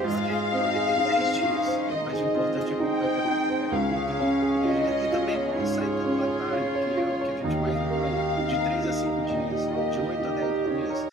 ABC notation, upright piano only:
X:1
M:4/4
L:1/16
Q:1/4=65
K:Dblyd
V:1 name="Upright piano"
A,, A C A E c E c E, A C A E c E c | D,, A D A F d F d A,, A D A F d F d | E,, G B, G E B E B B,, G B, G E B E B |]